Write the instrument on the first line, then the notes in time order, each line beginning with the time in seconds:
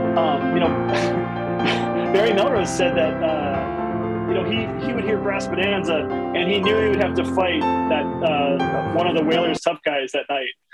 grand piano
Already playing: A1 A2 F3 A3 C4 F4 C5 F5
0.04 F3 A3
0.16 C4 F5
0.28 F4
0.41 C4 C5 F5
0.52 F3 A3
0.64 A#1 A#2 G5
0.77 F4
0.88 D4 D5 G5
1.00 F3
1.12 D4 F5
1.24 F4
1.36 D5 G5
1.47 F3
1.59 A#2 G5
1.71 F4
1.82 D4 D5 G5
1.93 F3
2.06 D4 F5
2.18 F4
2.31 D5 G5
2.43 F3
2.55 C2 G5
2.68 E4
2.79 C4 C5 G5
2.92 G2 E3
3.04 C4 E5
3.17 E4
3.28 C5 G5
3.41 G2 E3
3.54 D2 F5
3.66 F4
3.78 A3 A4 F5
3.91 A2 F3
4.03 A3 F5
4.15 F4
4.28 A3 A4 F5
4.41 A2 F3
4.55 C2 E5
4.68 G4
4.81 C4 C5 E5
4.94 G2 G3
5.07 C4 G5
5.21 G4
5.33 C5 E5
5.46 G2 G3
5.60 G2 E5
5.73 G4
5.85 C4 C5 E5
5.99 G2 G3
6.10 C4 F4 F5 G5
6.25 G4
6.39 C5 E5
6.52 G2 G3
6.63 F1 F2 C5 C6
6.79 C3
6.91 F3
7.03 A3
7.16 C4
7.28 F4
7.41 C4
7.52 A3
7.61 C4 A4 A5
7.75 F4
7.87 A3
8.00 F3
8.11 C3
8.24 F3
8.36 C3
8.49 F3
8.60 D#1 D#2 G4 G5
8.74 D#3
8.85 F3
8.96 A3
9.08 C4
9.21 A3
9.32 F3 F4 F5
9.45 D#3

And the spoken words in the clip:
um, you know Barry Melrose said that uh, you know he he would hear Brass Bonanza and he knew he would have to fight that uh, mm-hmm. one of the whalers tough guys that night